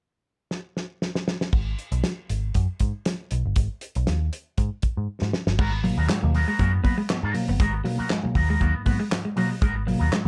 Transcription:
0.51 snare
0.77 snare
1.02 snare
1.15 snare
1.28 snare
1.41 snare
1.52 picked electric bass G#1, kick, crash
1.79 closed hi-hat
1.92 picked electric bass B1, closed hi-hat
2.04 snare, closed hi-hat
2.30 picked electric bass G#1, closed hi-hat
2.54 picked electric bass F#2, kick, closed hi-hat
2.80 picked electric bass G#2, kick, closed hi-hat
3.05 snare, closed hi-hat
3.31 picked electric bass B1, closed hi-hat
3.45 picked electric bass G1
3.56 picked electric bass G#1, kick, closed hi-hat
3.81 closed hi-hat
3.95 picked electric bass B1, closed hi-hat
4.07 picked electric bass D#2, snare, closed hi-hat
4.33 closed hi-hat
4.58 picked electric bass G#2, kick, closed hi-hat
4.82 muted picked electric bass stroke, kick, closed hi-hat
4.97 picked electric bass G#2
5.22 picked electric bass G#2, snare
5.33 snare
5.47 picked electric bass G1, snare
5.58 picked electric bass G#1, tine electric piano G#2, clean electric guitar G#3 B3 F#4 A#4, kick, crash
5.72 muted clean electric guitar stroke
5.83 tine electric piano B2 F#3 A#3, clean electric guitar F#3, muted clean electric guitar stroke, open hi-hat
5.97 picked electric bass D#2, tine electric piano F#3 A#3, clean electric guitar B3 F#4 A#4
6.09 tine electric piano G#2, clean electric guitar G#3, muted clean electric guitar stroke, muted picked electric bass stroke, snare, clap, closed hi-hat
6.22 picked electric bass D#2, tine electric piano B2 F#3 A#3, muted clean electric guitar stroke
6.34 tine electric piano F#3 A#3, clean electric guitar B3 F#4 A#4, open hi-hat
6.48 clean electric guitar G#3 B3 F#4 A#4
6.59 picked electric bass F#2, tine electric piano F#3 A#3, clean electric guitar B3 F#4 A#4, muted clean electric guitar stroke, kick, closed hi-hat
6.73 tine electric piano G#2, muted clean electric guitar stroke
6.84 tine electric piano F#3 A#3, clean electric guitar B3 F#4 B4, kick, open hi-hat
6.97 clean electric guitar G#3, muted clean electric guitar stroke
7.09 tine electric piano G#2, clean electric guitar B3, muted clean electric guitar stroke, snare, clap, closed hi-hat
7.23 picked electric bass G#2, clean electric guitar B3 F#4 A#4, muted clean electric guitar stroke
7.34 tine electric piano B2 F#3 A#3, muted clean electric guitar stroke, open hi-hat
7.48 picked electric bass G1, tine electric piano F#3 A#3, clean electric guitar B3, muted clean electric guitar stroke
7.59 picked electric bass G#1, tine electric piano G#2, clean electric guitar G#3 B3 F#4 A#4, kick, closed hi-hat
7.75 muted clean electric guitar stroke
7.84 tine electric piano B2 F#3 A#3, clean electric guitar F#3, muted clean electric guitar stroke, open hi-hat
7.98 tine electric piano F#3 A#3, clean electric guitar B3 F#4 A#4, muted picked electric bass stroke
8.10 tine electric piano G#2, clean electric guitar G#3, snare, clap, closed hi-hat
8.23 tine electric piano B2 F#3 A#3, muted clean electric guitar stroke, muted picked electric bass stroke
8.35 picked electric bass D#2, tine electric piano F#3 A#3, clean electric guitar B3 F#4 A#4, kick, open hi-hat
8.49 clean electric guitar G#3 B3 F#4 A#4
8.60 picked electric bass D#2, tine electric piano F#3 A#3, clean electric guitar B3 F#4 A#4, muted clean electric guitar stroke, kick, closed hi-hat
8.74 tine electric piano G#2, muted clean electric guitar stroke
8.85 picked electric bass G#2, tine electric piano F#3 A#3, clean electric guitar B3 F#4 B4, kick, open hi-hat
8.99 clean electric guitar G#3, muted clean electric guitar stroke
9.11 tine electric piano G#2, muted clean electric guitar stroke, snare, clap, closed hi-hat
9.25 clean electric guitar G#3
9.36 tine electric piano B2 F#3 A#3, clean electric guitar F#3 B3 F#4 A#4, open hi-hat
9.50 tine electric piano F#3 A#3, muted clean electric guitar stroke
9.61 picked electric bass G#1, tine electric piano G#2, clean electric guitar G#3 B3 F#4 A#4, kick, closed hi-hat
9.75 muted clean electric guitar stroke
9.87 tine electric piano B2 F#3 A#3, clean electric guitar F#3, muted clean electric guitar stroke, open hi-hat
9.99 picked electric bass D#2, tine electric piano F#3 A#3, clean electric guitar B3 F#4 A#4
10.12 tine electric piano G#2, clean electric guitar G#3, muted clean electric guitar stroke, snare, clap, closed hi-hat

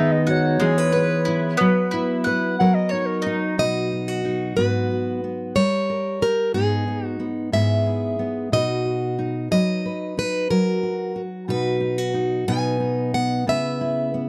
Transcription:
Already playing: steel-string acoustic guitar D#3 G#3 B3 B4, mandolin G#3 D#4, clarinet E5
0.12 clarinet D#5
0.27 steel-string acoustic guitar F#4, clarinet C#5, mandolin F#5
0.60 steel-string acoustic guitar E3 G#4, mandolin G#3
0.78 steel-string acoustic guitar B4
0.92 steel-string acoustic guitar B3, mandolin B4
1.25 mandolin E4, steel-string acoustic guitar E4
1.57 steel-string acoustic guitar F#3 B4, mandolin B3
1.91 mandolin E4, steel-string acoustic guitar E4
2.24 steel-string acoustic guitar B4, mandolin F#5
2.59 steel-string acoustic guitar F#3 A#4, clarinet F#5
2.75 clarinet D#5
2.89 steel-string acoustic guitar D#4, mandolin C#5, clarinet C#5
3.06 clarinet A#4
3.22 mandolin D#4
3.26 steel-string acoustic guitar D#4
3.58 steel-string acoustic guitar B2 D#4 F#4 B4 D#5
3.92 steel-string acoustic guitar D#4
4.08 steel-string acoustic guitar F#4
4.25 steel-string acoustic guitar D#4
4.57 steel-string acoustic guitar G#2 B3 F#4 B4
4.91 steel-string acoustic guitar F#4
5.24 steel-string acoustic guitar B3
5.56 steel-string acoustic guitar G3 G4 A#4 C#5
5.90 steel-string acoustic guitar A#4
6.22 steel-string acoustic guitar G4 A#4
6.54 steel-string acoustic guitar G#2 B3 D#4 G#4
6.88 steel-string acoustic guitar D#4
7.06 steel-string acoustic guitar F#4
7.20 steel-string acoustic guitar B3
7.52 steel-string acoustic guitar G#2 B3 E4 G#4 E5
7.86 steel-string acoustic guitar E4
8.19 steel-string acoustic guitar B3
8.52 steel-string acoustic guitar B2 D#4 F#4 B4 D#5
8.86 steel-string acoustic guitar F#4
9.19 steel-string acoustic guitar D#4
9.51 steel-string acoustic guitar F#3 D#4 B4 D#5
9.86 steel-string acoustic guitar B4
10.17 steel-string acoustic guitar D#4 B4
10.50 steel-string acoustic guitar F#3 F#4 A#4
10.83 steel-string acoustic guitar F#4
11.16 steel-string acoustic guitar F#4
11.48 steel-string acoustic guitar B2 D#4 F#4 B4
11.80 steel-string acoustic guitar D#4
11.98 steel-string acoustic guitar F#4
12.14 steel-string acoustic guitar D#4
12.48 steel-string acoustic guitar B2 B3 D#4 B4 G#5
12.80 steel-string acoustic guitar D#4
13.14 steel-string acoustic guitar B3 F#5
13.47 steel-string acoustic guitar C#3 B3 E4 B4 E5
13.81 steel-string acoustic guitar E4
14.14 steel-string acoustic guitar B3

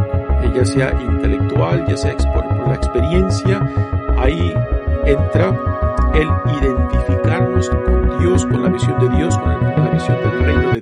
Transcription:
Already playing: analog synth pad C#4 G#4 D#5 E5
0.13 analog synth bass F#2
0.29 analog synth bass C#2
0.45 analog synth bass C#2
0.61 analog synth bass G#2
0.76 analog synth bass C#3
0.92 analog synth bass C#2
1.08 analog synth bass E2
1.24 analog synth bass C#2
1.40 analog synth bass G#2
1.56 analog synth bass B2
1.72 analog synth bass C#3
1.87 analog synth bass G#2
2.03 analog synth bass F#2
2.19 analog synth bass C#2
2.35 analog synth bass C#2
2.50 analog synth bass G#2
2.66 analog synth bass C#3
2.82 analog synth bass C#2
2.98 analog synth bass E2
3.14 analog synth bass C#2
3.29 analog synth bass G#2
3.45 analog synth bass B2
3.61 analog synth bass C#3
3.77 analog synth bass G#2
3.93 analog synth bass F#2
4.08 analog synth bass B1, analog synth pad B3
4.15 analog synth pad C#5
4.24 analog synth bass B1
4.40 analog synth bass F#2, analog synth pad F#4
4.56 analog synth bass B2
4.71 analog synth bass B1
4.87 analog synth bass D#2
5.03 analog synth bass B1
5.19 analog synth bass F#2
5.35 analog synth bass A2
5.50 analog synth bass B2
5.66 analog synth bass F#2
5.82 analog synth bass D#2
5.98 analog synth bass B1
6.14 analog synth bass B1
6.29 analog synth bass F#2
6.45 analog synth bass B2
6.61 analog synth bass B1
6.77 analog synth bass D#2
6.93 analog synth bass B1
7.09 analog synth bass F#2
7.24 analog synth bass A2
7.40 analog synth bass B2
7.56 analog synth bass F#2
7.72 analog synth bass D#2
7.87 analog synth bass B1
8.03 analog synth bass B1
8.19 analog synth bass F#2
8.35 analog synth bass F#2
8.50 analog synth bass B2
8.66 analog synth bass F#3
8.82 analog synth bass B2
8.98 analog synth bass B2
9.14 analog synth bass E2, analog synth pad E3
9.26 analog synth bass G#2, analog synth pad F#5
9.45 analog synth bass E2
9.61 analog synth bass B2
9.77 analog synth bass D#3
9.93 analog synth bass E3
10.09 analog synth bass B2
10.24 analog synth bass A2
10.40 analog synth bass E2
10.56 analog synth bass E2

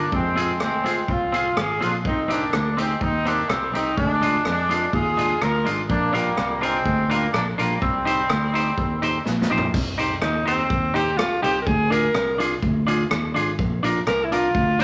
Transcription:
Already playing: horn section A#3 D4
0.12 fingered electric bass F2, horn section G#3 C4, kick
0.36 clean electric guitar C4 F4 G#4, closed hi-hat
0.60 fingered electric bass D2, horn section G#3 C4, cross-stick
0.84 clean electric guitar C4 F4 G#4, closed hi-hat
1.08 fingered electric bass C2, horn section C4 F4, muted clean electric guitar stroke, kick
1.32 clean electric guitar C4 F4 G#4, closed hi-hat
1.56 fingered electric bass G#1, horn section F4 G#4, muted clean electric guitar stroke, cross-stick
1.81 fingered electric bass A#1, clean electric guitar C4 F4 G#4, horn section D4 F4, closed hi-hat
2.05 fingered electric bass C2, horn section C4 D#4, kick
2.28 horn section A#3 D4, clean electric guitar C4 D#4 G4, closed hi-hat
2.53 fingered electric bass D2, cross-stick
2.77 horn section G#3 C4, clean electric guitar C4 D#4 G4, closed hi-hat
3.01 fingered electric bass D#2, horn section C4 D#4, kick
3.25 horn section A#3 D4, clean electric guitar C4 D#4 G4, closed hi-hat
3.49 fingered electric bass C2, horn section G3 C4, muted clean electric guitar stroke, cross-stick
3.73 fingered electric bass C2, clean electric guitar C4 D#4 G4, horn section C4 D#4, closed hi-hat
3.97 fingered electric bass D2, horn section G#3 D4, kick
4.21 clean electric guitar G#3 D4 F4, closed hi-hat
4.45 fingered electric bass F2, horn section G#3 D4, cross-stick
4.69 clean electric guitar G#3 D4 F4, closed hi-hat
4.93 fingered electric bass D#2, horn section F4 G#4, kick
5.17 clean electric guitar G#3 D4 F4, closed hi-hat
5.40 fingered electric bass D2, horn section F4 A#4, muted clean electric guitar stroke, cross-stick
5.65 fingered electric bass G#1, clean electric guitar G#3 D4 F4, closed hi-hat
5.89 fingered electric bass A#1, horn section A#3 D4, kick
6.13 horn section G3 A#3, clean electric guitar D4 F4 A#4, closed hi-hat
6.37 fingered electric bass C2, cross-stick
6.61 horn section G#3 C4, clean electric guitar D4 F4 A#4, closed hi-hat
6.85 fingered electric bass D2, kick
7.10 horn section G3 A#3, clean electric guitar D4 F4 A#4, closed hi-hat
7.32 fingered electric bass A#1, horn section A#3 D4, muted clean electric guitar stroke, cross-stick
7.58 fingered electric bass A#1, horn section G3 A#3, clean electric guitar D4 F4 A#4, closed hi-hat
7.80 fingered electric bass C2, horn section G3 C4, kick
8.05 clean electric guitar D#4 G4 C5, closed hi-hat
8.29 fingered electric bass D2, cross-stick
8.54 clean electric guitar D#4 G4 C5, closed hi-hat
8.78 fingered electric bass D#2, kick
9.02 clean electric guitar D#4 G4 C5, closed hi-hat
9.25 fingered electric bass A#1, muted clean electric guitar stroke, snare
9.42 snare
9.50 fingered electric bass A#1, clean electric guitar D#4 G4 C5
9.58 floor tom
9.74 fingered electric bass C2, kick, crash
9.98 clean electric guitar D#4 G4 C5, closed hi-hat
10.22 fingered electric bass D#2, alto saxophone D#4, cross-stick
10.46 alto saxophone C4, clean electric guitar D#4 G4 C5, closed hi-hat
10.70 fingered electric bass D#2, kick
10.94 clean electric guitar D#4 G4 C5, alto saxophone G4, closed hi-hat
11.17 fingered electric bass C2, alto saxophone F4, muted clean electric guitar stroke, cross-stick
11.42 fingered electric bass C2, clean electric guitar D#4 G4 C5, alto saxophone G4, closed hi-hat
11.62 alto saxophone A#4
11.66 fingered electric bass D2, alto saxophone G#4, kick
11.90 clean electric guitar D4 F4 G#4, alto saxophone A#4, closed hi-hat
12.15 fingered electric bass C2, cross-stick
12.38 clean electric guitar D4 F4 G#4, closed hi-hat
12.62 fingered electric bass D2, kick
12.87 clean electric guitar D4 F4 G#4, closed hi-hat
13.10 fingered electric bass D#2, muted clean electric guitar stroke, cross-stick
13.35 fingered electric bass G#1, clean electric guitar D4 F4 G#4, closed hi-hat
13.59 fingered electric bass A#1, kick
13.83 clean electric guitar D4 F4 A#4, closed hi-hat
14.07 fingered electric bass C2, alto saxophone A#4, cross-stick
14.25 alto saxophone E4
14.32 clean electric guitar D4 F4 A#4, alto saxophone F4, closed hi-hat
14.55 fingered electric bass D2, kick
14.79 clean electric guitar D4 F4, closed hi-hat

